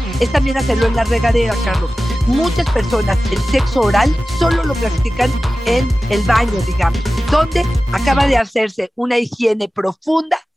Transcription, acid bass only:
0.02 0.11 F3 loud
0.13 0.17 C3 loud
0.25 0.31 C2 medium
0.36 0.46 C3 medium
0.48 0.52 C4 medium
0.59 0.69 C3 medium
0.71 0.84 C4 medium
0.82 0.92 F3 loud
0.94 0.98 C3 loud
1.06 1.12 C2 medium
1.17 1.27 C3 medium
1.29 1.32 A#3 medium
1.41 1.50 A#2 medium
1.52 1.65 A#3 medium
1.64 1.73 D#3 loud
1.75 1.79 A#2 loud
1.87 1.93 A#1 medium
1.98 2.08 A#2 medium
2.10 2.13 A#3 medium
2.21 2.31 A#2 medium
2.33 2.46 A#3 medium
2.44 2.54 D#3 loud
2.56 2.60 A#2 loud
2.67 2.74 A#1 medium
2.79 2.88 A#2 medium
2.90 2.94 A#3 medium
3.02 3.11 A#2 medium
3.13 3.27 A#3 medium
3.25 3.34 D#3 loud
3.36 3.40 A#2 loud
3.48 3.54 A#1 medium
3.59 3.69 A#2 medium
3.71 3.75 A#3 medium
3.82 3.92 A#2 medium
3.94 4.07 A#3 medium
4.05 4.15 D#3 loud
4.17 4.21 A#2 loud
4.29 4.35 A#1 medium
4.40 4.50 A#2 medium
4.52 4.56 A#3 medium
4.64 4.73 A#2 medium
4.75 4.88 A#3 medium
4.87 4.96 D#3 loud
4.98 5.02 A#2 loud
5.10 5.16 A#1 medium
5.21 5.31 A#2 medium
5.33 5.36 A#3 medium
5.44 5.54 A#2 medium
5.56 5.69 A#3 medium
5.67 5.77 D#3 loud
5.79 5.83 A#2 loud
5.90 5.97 A#1 medium
6.02 6.11 A#2 medium
6.13 6.17 A#3 medium
6.25 6.34 A#2 medium
6.36 6.50 A#3 medium
6.48 6.57 D#3 loud
6.59 6.63 A#2 loud
6.71 6.77 A#1 medium
6.82 6.92 A#2 medium
6.94 6.98 A#3 medium
7.05 7.15 A#2 medium
7.17 7.30 A#3 medium
7.28 7.38 D#3 loud
7.40 7.44 A#2 loud
7.51 7.58 A#1 medium
7.64 7.73 A#2 medium
7.75 7.79 A#3 medium
7.87 7.96 A#2 medium
7.98 8.11 A#3 medium
8.10 8.19 D#3 loud
8.21 8.25 A#2 loud
8.33 8.39 A#1 medium

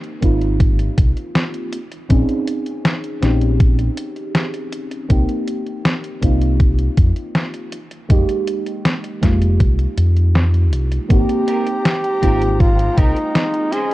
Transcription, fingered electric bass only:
0.22 0.87 G#1 medium
0.98 1.10 C2 medium
2.10 2.23 A#1 medium
3.23 3.87 A#1 medium
5.10 5.22 C2 medium
6.23 6.87 C2 loud
6.98 7.10 F2 medium
8.10 8.22 F1 loud
9.23 9.59 F1 medium
9.60 9.85 C2 medium
9.97 10.72 F2 medium
10.72 10.97 C2 medium
11.10 11.23 G#1 medium
12.23 12.87 G#1 loud
12.98 13.10 C2 medium

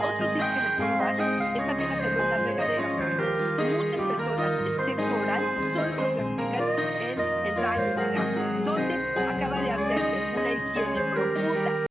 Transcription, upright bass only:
0.00 0.73 G#1 medium
0.78 1.34 G#2 medium
1.38 2.32 C#2 medium
2.38 2.94 G#1 medium
2.98 3.92 D#2 medium
3.97 4.54 D#2 medium
4.57 5.51 G#1 medium
5.56 6.13 D#2 medium
6.17 7.11 A#1 medium
7.16 7.72 F2 medium
7.76 8.70 G#2 medium
8.76 9.13 C2 medium
9.16 9.35 C2 medium
9.35 10.29 C#2 medium
10.36 10.91 C#2 medium
10.95 11.86 D#2 medium

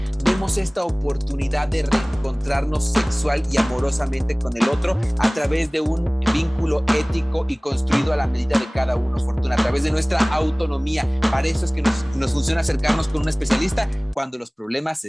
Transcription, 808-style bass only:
0.00 0.45 G#1 loud
0.48 0.68 G#1 loud
0.89 1.39 G#1 loud
1.41 1.71 G#1 loud
1.72 2.05 G#1 loud
2.03 2.13 C2 loud
2.13 2.46 G#1 loud
2.45 2.54 G1 loud
2.55 2.74 G#1 loud
2.75 3.06 A#1 loud
3.07 3.76 A#1 loud
3.79 4.18 A#1 loud
4.20 4.51 A#1 loud
4.73 4.95 A#1 loud
4.93 5.02 A#2 loud
5.03 5.23 A#1 loud
5.44 5.64 A#1 loud
5.86 6.06 A#1 loud
6.06 6.37 C2 loud
6.38 6.58 C2 loud
6.59 7.08 C2 loud
7.10 7.50 C2 loud
7.72 7.94 C2 loud
7.92 8.03 C3 medium
8.03 8.23 C2 loud
8.24 8.53 C2 loud
8.75 8.95 C2 loud
8.96 9.16 C2 loud
9.17 9.37 C2 loud
9.37 9.68 C2 loud
9.69 9.89 C2 loud
9.90 10.33 C2 loud
10.31 10.40 A#1 loud
10.41 11.00 C2 loud
11.03 11.33 C2 loud
11.34 11.54 C2 loud
11.55 12.24 C2 loud
12.27 12.47 C2 loud
12.48 12.68 C2 loud
12.68 12.99 G#1 loud
13.00 13.20 G#1 loud
13.21 13.70 G#1 loud
13.72 14.12 G#1 loud

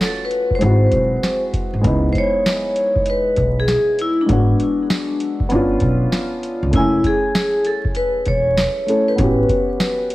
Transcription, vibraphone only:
0.05 0.21 A4 medium
0.25 0.54 B4 medium
0.55 1.41 C5 medium
2.13 2.16 C5 medium
2.18 3.11 C#5 loud
3.10 3.60 B4 medium
3.60 3.97 G#4 medium
4.01 4.20 E4 medium
4.21 5.38 D4 medium
6.76 7.06 E4 medium
7.07 7.69 G#4 medium
7.67 7.80 A4 medium
7.97 8.28 B4 loud
8.28 9.11 C#5 loud
9.08 10.14 B4 medium

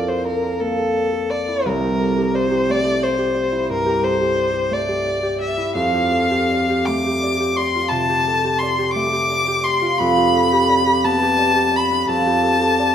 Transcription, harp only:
0.00 1.39 A#1 soft
0.00 1.67 F2 soft
0.00 0.60 A#3 soft
0.00 1.47 E4 soft
0.00 0.21 A#4 soft
0.00 0.24 D5 soft
0.09 0.42 A4 soft
0.25 0.95 D5 soft
0.43 0.78 A4 soft
0.61 4.51 A#3 soft
0.79 1.12 A4 soft
0.96 1.31 D5 soft
1.13 1.99 A4 soft
1.32 2.33 D5 soft
1.48 3.51 E4 soft
1.65 5.55 C2 medium
1.84 2.16 G4 soft
2.00 2.30 A4 soft
2.18 2.50 G4 soft
2.34 3.01 D5 soft
2.51 2.83 G4 soft
2.69 4.69 A3 soft
2.84 3.17 G4 soft
3.02 3.33 D5 soft
3.18 3.85 G4 soft
3.35 4.35 D5 soft
3.52 5.56 E4 soft
3.70 5.77 G2 soft
3.86 4.19 G4 soft
4.02 4.32 A4 soft
4.21 4.52 G4 soft
4.36 5.05 D5 soft
4.54 4.87 G4 soft
4.71 6.86 A3 soft
4.88 5.22 G4 soft
5.06 5.38 D5 soft
5.23 5.93 G4 soft
5.39 6.50 D5 soft
5.57 5.78 E4 soft
5.75 9.65 F2 medium
5.94 6.29 G4 soft
6.11 6.44 A4 soft
6.31 6.69 G4 soft
6.51 7.22 D5 soft
6.70 7.05 G4 soft
6.87 8.94 A3 soft
7.06 7.39 G4 soft
7.23 7.57 D5 soft
7.40 8.08 G4 soft
7.58 8.61 D5 soft
7.75 9.80 F4 soft
7.91 10.01 C3 soft
8.09 8.43 G4 medium
8.27 8.56 A4 soft
8.44 8.77 G4 soft
8.63 9.29 D5 soft
8.78 9.11 G4 soft
8.95 12.85 A3 soft
9.12 9.47 G4 soft
9.30 9.63 D5 soft
9.48 10.15 G4 soft
9.64 10.68 D5 soft
9.82 10.02 F4 soft
10.00 12.07 F2 medium
10.16 10.51 G4 soft
10.35 10.64 A4 soft
10.52 10.85 G4 soft
10.69 11.37 D5 medium
10.87 11.21 G4 soft
11.04 12.94 B3 soft
11.22 11.55 G4 soft
11.39 11.73 D5 soft
11.56 12.25 G4 soft
11.74 12.78 D5 soft
11.91 12.94 D4 soft
12.08 12.94 F2 medium
12.26 12.60 G4 soft
12.44 12.73 A4 soft
12.61 12.94 G4 soft
12.80 12.94 D5 soft

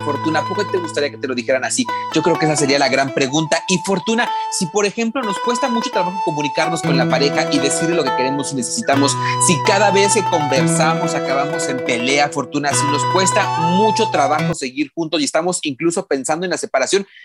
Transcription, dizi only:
0.00 0.93 B5 medium
1.85 2.11 B5 medium
2.10 2.35 A5 medium
2.34 2.60 F#5 medium
2.59 3.06 E5 medium
3.07 3.30 E5 medium
3.28 3.37 A5 medium
3.35 3.47 B5 medium
3.46 3.56 A5 medium
3.54 3.60 B5 medium
3.59 3.69 A5 medium
3.67 3.77 B5 medium
3.75 3.87 A5 medium
3.85 3.94 B5 medium
3.92 4.03 A5 medium
4.01 4.10 B5 medium
4.09 4.19 A5 medium
4.18 4.27 B5 medium
4.25 4.73 A5 medium
5.20 5.89 B5 loud
5.93 6.65 A5 medium
6.63 6.78 F#5 medium
6.78 6.89 F#5 medium
6.88 8.49 E5 medium
8.82 8.87 F#6 medium
8.82 8.85 A6 soft
8.88 8.92 E6 medium
8.93 9.66 B5 loud
8.93 8.96 C#6 medium
9.64 10.35 A5 loud
10.33 10.56 F#5 medium
10.57 12.20 E5 medium
12.74 13.46 B5 loud
13.44 14.14 A5 loud
14.13 14.40 F#5 medium
14.39 14.53 E5 medium

